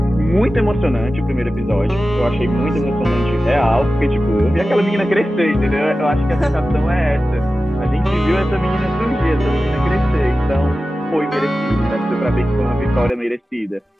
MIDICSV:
0, 0, Header, 1, 4, 480
1, 0, Start_track
1, 0, Tempo, 769231
1, 1541, Time_signature, 4, 2, 24, 8
1, 8174, End_track
2, 0, Start_track
2, 0, Title_t, "Analog polysynth"
2, 0, Program_c, 0, 90
2, 0, Control_c, 0, 64, 127
2, 0, Note_on_c, 0, 53, 99
2, 0, Note_on_c, 0, 56, 92
2, 0, Note_on_c, 0, 58, 93
2, 0, Note_on_c, 0, 61, 95
2, 0, Note_on_c, 0, 68, 108
2, 306, Note_off_c, 0, 53, 0
2, 308, Note_off_c, 0, 56, 0
2, 311, Note_off_c, 0, 58, 0
2, 313, Note_off_c, 0, 61, 0
2, 315, Note_off_c, 0, 68, 0
2, 329, Note_on_c, 0, 53, 86
2, 335, Note_on_c, 0, 56, 80
2, 338, Note_on_c, 0, 58, 77
2, 343, Note_on_c, 0, 61, 79
2, 348, Note_on_c, 0, 68, 98
2, 1506, Note_off_c, 0, 53, 0
2, 1509, Note_off_c, 0, 56, 0
2, 1511, Note_off_c, 0, 58, 0
2, 1513, Note_off_c, 0, 61, 0
2, 1515, Note_off_c, 0, 68, 0
2, 1530, Note_on_c, 0, 53, 99
2, 1534, Note_on_c, 0, 56, 88
2, 1539, Note_on_c, 0, 58, 92
2, 1544, Note_on_c, 0, 61, 88
2, 1549, Note_on_c, 0, 68, 109
2, 2227, Note_off_c, 0, 53, 0
2, 2229, Note_off_c, 0, 56, 0
2, 2231, Note_off_c, 0, 58, 0
2, 2234, Note_off_c, 0, 61, 0
2, 2236, Note_off_c, 0, 68, 0
2, 2253, Note_on_c, 0, 53, 92
2, 2255, Note_on_c, 0, 56, 84
2, 2258, Note_on_c, 0, 58, 85
2, 2261, Note_on_c, 0, 61, 86
2, 2263, Note_on_c, 0, 68, 104
2, 2439, Note_off_c, 0, 53, 0
2, 2440, Note_off_c, 0, 56, 0
2, 2442, Note_off_c, 0, 58, 0
2, 2443, Note_off_c, 0, 61, 0
2, 2444, Note_off_c, 0, 68, 0
2, 3450, Note_on_c, 0, 51, 101
2, 3455, Note_on_c, 0, 56, 91
2, 3458, Note_on_c, 0, 59, 92
2, 3464, Note_on_c, 0, 61, 93
2, 3469, Note_on_c, 0, 66, 111
2, 3470, Control_c, 0, 64, 0
2, 3583, Control_c, 0, 64, 127
2, 4146, Note_off_c, 0, 51, 0
2, 4149, Note_off_c, 0, 56, 0
2, 4151, Note_off_c, 0, 59, 0
2, 4153, Note_off_c, 0, 61, 0
2, 4156, Note_off_c, 0, 66, 0
2, 4171, Note_on_c, 0, 51, 91
2, 4174, Note_on_c, 0, 56, 77
2, 4179, Note_on_c, 0, 59, 83
2, 4185, Note_on_c, 0, 61, 79
2, 4190, Note_on_c, 0, 66, 97
2, 5347, Note_off_c, 0, 51, 0
2, 5349, Note_off_c, 0, 56, 0
2, 5351, Note_off_c, 0, 59, 0
2, 5354, Note_off_c, 0, 61, 0
2, 5356, Note_off_c, 0, 66, 0
2, 5370, Note_on_c, 0, 51, 100
2, 5374, Note_on_c, 0, 56, 88
2, 5378, Note_on_c, 0, 59, 92
2, 5383, Note_on_c, 0, 61, 92
2, 5388, Note_on_c, 0, 66, 108
2, 6066, Note_off_c, 0, 51, 0
2, 6069, Note_off_c, 0, 56, 0
2, 6071, Note_off_c, 0, 59, 0
2, 6073, Note_off_c, 0, 61, 0
2, 6075, Note_off_c, 0, 66, 0
2, 6095, Note_on_c, 0, 51, 98
2, 6097, Note_on_c, 0, 56, 88
2, 6100, Note_on_c, 0, 59, 88
2, 6102, Note_on_c, 0, 61, 85
2, 6104, Note_on_c, 0, 66, 106
2, 6280, Note_off_c, 0, 51, 0
2, 6281, Note_off_c, 0, 56, 0
2, 6283, Note_off_c, 0, 59, 0
2, 6284, Note_off_c, 0, 61, 0
2, 6285, Note_off_c, 0, 66, 0
2, 7290, Note_on_c, 0, 53, 98
2, 7295, Note_on_c, 0, 56, 91
2, 7299, Note_on_c, 0, 58, 90
2, 7303, Note_on_c, 0, 61, 94
2, 7308, Control_c, 0, 64, 0
2, 7309, Note_on_c, 0, 68, 108
2, 7401, Control_c, 0, 64, 127
2, 7987, Note_off_c, 0, 53, 0
2, 7989, Note_off_c, 0, 56, 0
2, 7991, Note_off_c, 0, 58, 0
2, 7993, Note_off_c, 0, 61, 0
2, 7996, Note_off_c, 0, 68, 0
2, 8009, Note_on_c, 0, 53, 86
2, 8013, Note_on_c, 0, 56, 78
2, 8019, Note_on_c, 0, 58, 81
2, 8023, Note_on_c, 0, 61, 81
2, 8027, Note_on_c, 0, 68, 95
2, 8174, Note_off_c, 0, 53, 0
2, 8174, Note_off_c, 0, 56, 0
2, 8174, Note_off_c, 0, 58, 0
2, 8174, Note_off_c, 0, 61, 0
2, 8174, Note_off_c, 0, 68, 0
2, 8174, End_track
3, 0, Start_track
3, 0, Title_t, "Tenor saxophone"
3, 0, Program_c, 1, 66
3, 1181, Note_on_c, 1, 56, 97
3, 1469, Note_off_c, 1, 56, 0
3, 1904, Note_on_c, 1, 53, 93
3, 2262, Note_off_c, 1, 53, 0
3, 2861, Note_on_c, 1, 56, 96
3, 3221, Note_off_c, 1, 56, 0
3, 5024, Note_on_c, 1, 56, 97
3, 5310, Note_off_c, 1, 56, 0
3, 5865, Note_on_c, 1, 56, 90
3, 6151, Note_off_c, 1, 56, 0
3, 7062, Note_on_c, 1, 61, 92
3, 7349, Note_off_c, 1, 61, 0
3, 8174, End_track
4, 0, Start_track
4, 0, Title_t, "Fingered electric bass"
4, 0, Program_c, 2, 33
4, 0, Note_on_c, 2, 34, 89
4, 298, Note_off_c, 2, 34, 0
4, 341, Note_on_c, 2, 34, 102
4, 434, Note_off_c, 2, 34, 0
4, 461, Note_on_c, 2, 34, 80
4, 1018, Note_off_c, 2, 34, 0
4, 1063, Note_on_c, 2, 34, 80
4, 1859, Note_off_c, 2, 34, 0
4, 1901, Note_on_c, 2, 34, 87
4, 2218, Note_off_c, 2, 34, 0
4, 2262, Note_on_c, 2, 34, 102
4, 2355, Note_off_c, 2, 34, 0
4, 2381, Note_on_c, 2, 34, 83
4, 2698, Note_off_c, 2, 34, 0
4, 2740, Note_on_c, 2, 39, 102
4, 2834, Note_off_c, 2, 39, 0
4, 3460, Note_on_c, 2, 35, 98
4, 3553, Note_off_c, 2, 35, 0
4, 3820, Note_on_c, 2, 35, 83
4, 4137, Note_off_c, 2, 35, 0
4, 4181, Note_on_c, 2, 35, 97
4, 4274, Note_off_c, 2, 35, 0
4, 4299, Note_on_c, 2, 35, 83
4, 4857, Note_off_c, 2, 35, 0
4, 4901, Note_on_c, 2, 35, 82
4, 5698, Note_off_c, 2, 35, 0
4, 5740, Note_on_c, 2, 35, 88
4, 6057, Note_off_c, 2, 35, 0
4, 6101, Note_on_c, 2, 35, 100
4, 6194, Note_off_c, 2, 35, 0
4, 6220, Note_on_c, 2, 35, 84
4, 6537, Note_off_c, 2, 35, 0
4, 6581, Note_on_c, 2, 39, 96
4, 6674, Note_off_c, 2, 39, 0
4, 7301, Note_on_c, 2, 34, 99
4, 7394, Note_off_c, 2, 34, 0
4, 7661, Note_on_c, 2, 34, 90
4, 7978, Note_off_c, 2, 34, 0
4, 8020, Note_on_c, 2, 34, 98
4, 8113, Note_off_c, 2, 34, 0
4, 8140, Note_on_c, 2, 34, 83
4, 8174, Note_off_c, 2, 34, 0
4, 8174, End_track
0, 0, End_of_file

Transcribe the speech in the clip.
Muito emocionante o primeiro episódio. Eu achei muito Sim. emocionante real, porque, tipo, eu vi aquela menina crescer, entendeu? Eu acho que a sensação é essa. A gente viu essa menina surgir, essa menina crescer. Então, foi merecido. Deu pra ver que foi uma vitória merecida.